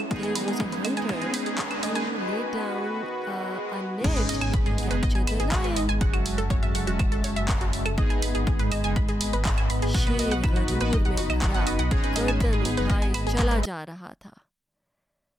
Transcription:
Already playing: C#4 F#4 B4 E5, riser
0.11 D#3 G#3 B3 D#4 G#4 B4 D#5, kick, closed hi-hat
0.23 C#4 G#5, closed hi-hat
0.35 B5, open hi-hat
0.48 G#4, closed hi-hat
0.60 G#4, kick, closed hi-hat
0.72 B4 D#5, closed hi-hat
0.85 G#3 D#5, open hi-hat, claves
0.97 G#3 D#4 G#4 G#5, closed hi-hat
1.09 G#3 B3 D#4 G#4 D#5, kick, closed hi-hat
1.22 G#5, closed hi-hat
1.34 B5, open hi-hat
1.46 G#4, closed hi-hat
1.58 G#4, kick, clap, closed hi-hat
1.71 B4, closed hi-hat, claves
1.83 G#3 D#5, open hi-hat
1.95 G#3 D#4 G#4 G#5, closed hi-hat
2.08 F#4
3.06 swell
4.04 G#1 G#3 B3 C#4 D#4 G#4 D#5, kick, closed hi-hat, crash, impact
4.17 G#1 B4, closed hi-hat
4.29 G#1 D#5, open hi-hat
4.41 G#1 G#5, closed hi-hat, claves
4.53 G#1 B5, kick, closed hi-hat
4.66 G#2 G#4, closed hi-hat
4.78 G#1 B3, open hi-hat
4.90 F#1 G#3 D#4 G#4 B4, closed hi-hat
5.03 G#1 D#5, kick, closed hi-hat
5.15 G#1 G#5, closed hi-hat
5.27 G#1 B5, open hi-hat, claves
5.40 G#1 G#4, closed hi-hat
5.52 G#1 G#3 G#4, kick, clap, closed hi-hat
5.64 G#1 B4, closed hi-hat
5.76 G#1 D#5, open hi-hat
5.89 G#1 G#5, closed hi-hat
6.01 F#1 F#3 C#4 F#4 E5 F#5 A5, kick, closed hi-hat
6.13 F#1 F#4, closed hi-hat, claves
6.26 F#1, open hi-hat
6.38 F#1 A4, closed hi-hat
6.50 F#1 G#3 C#5, kick, closed hi-hat
6.63 F#2 E5, closed hi-hat
6.75 F#1 F#5, open hi-hat
6.87 E1 F#3 C#4 F#4 E5, closed hi-hat
6.99 F#1 F#4, kick, closed hi-hat, claves
7.12 F#1 A4, closed hi-hat
7.24 F#1 C#5, open hi-hat
7.36 F#1 E5, closed hi-hat
7.49 F#1 F#5, kick, clap, closed hi-hat
7.61 F#1 F#4, closed hi-hat
7.73 F#1, open hi-hat
7.86 F#1 A4, closed hi-hat, claves
7.98 G#1 G#3 B3 D#4 G#4 D#5 B5, kick, closed hi-hat
8.10 G#1 G#5, closed hi-hat
8.22 G#1 B5, open hi-hat
8.35 G#1 G#4, closed hi-hat
8.47 G#1 G#4, kick, closed hi-hat
8.55 D#5
8.59 G#2 B4, closed hi-hat
8.71 G#1 G#3 D#5, open hi-hat, claves
8.84 F#1 G#3 D#4 G#4 G#5, closed hi-hat
8.96 G#1 B5, kick, closed hi-hat
9.09 G#1 G#4, closed hi-hat
9.21 G#1, open hi-hat
9.33 G#1 B4, closed hi-hat
9.45 G#1 B3 D#5, kick, clap, closed hi-hat
9.58 G#1 G#5, closed hi-hat, claves
9.70 G#1 B5, open hi-hat
9.82 G#1 G#4, closed hi-hat
9.94 B1 B3 F#4 B4 D#5, kick, closed hi-hat
10.07 B1 B4, closed hi-hat
10.19 B1 D#5, open hi-hat
10.31 B1 F#5, closed hi-hat
10.44 B1 D#4 B5, kick, closed hi-hat, claves
10.56 F#1 F#4, closed hi-hat
10.68 B1, open hi-hat
10.81 A1 B3 F#4 B4, closed hi-hat
10.93 F#1 D#5, kick, closed hi-hat
11.05 B1 F#5, closed hi-hat
11.17 F#1 F#4, open hi-hat
11.30 B1 D#5, closed hi-hat, claves
11.42 F#1 F#5, kick, clap, closed hi-hat
11.54 F#1 B3 F#4 B4 F#5, closed hi-hat
11.67 F#1 D#6, open hi-hat
11.79 B1 F#5, closed hi-hat
11.91 G#1 G#3 C#4 D#4 G#4, kick, closed hi-hat
12.04 G#1 B4, closed hi-hat
12.16 G#1 D#5, open hi-hat
12.28 G#1 G#5, closed hi-hat, claves
12.40 G#1 B5, kick, closed hi-hat
12.53 G#2 G#4, closed hi-hat
12.65 G#1 B3, open hi-hat
12.77 F#1 G#3 D#4 G#4 B4, closed hi-hat
12.90 G#1 D#5, kick, closed hi-hat
13.02 G#1 G#5, closed hi-hat
13.14 G#1 B5, open hi-hat, claves
13.27 G#1 G#4, closed hi-hat
13.39 G#1 G#3 G#4, kick, clap, closed hi-hat
13.51 G#1 B4, closed hi-hat

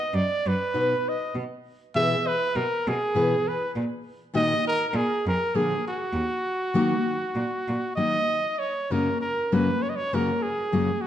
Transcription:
Already playing: D#5
0.14 F#2 D5
0.46 F#2 B4
0.74 B2 B3 D#4 F#4 B4
1.09 D#5
1.35 B2
1.95 B2 E3 E4 G#4 B4 E5
2.27 B4
2.56 B2 A#4
2.88 B2 G#4
3.15 B2 E3 E4 G#4 B4
3.48 B4
3.76 A#2
4.34 A#2 D#3 A#3 D#4 F#4 A#4 D#5
4.67 A#4
4.88 A#4
4.94 A#2 G#4
5.26 F2 A#4
5.55 A#2 D3 F3 A#3 D4 G#4
5.87 F#4
6.13 D#2
6.74 D#3 F#3 A#3 D#4 F#4
7.35 A#2
7.68 A#2
7.95 D#3 F#3 A#3 D#4 F#4 D#5
8.59 C#5
8.90 F#2 C#3 F#3 A#3 C#4 F#4 A#4
9.21 A#4
9.52 F#2 C#3 F#3 A#3 C#4 F#4 B4
9.82 C#5
9.89 D#5
9.96 C#5
10.13 F#2 C#3 F#3 A#3 C#4 F#4 A#4
10.42 G#4
10.72 F#2 C#3 F#3 A#3 C#4 F#4
11.01 F#4

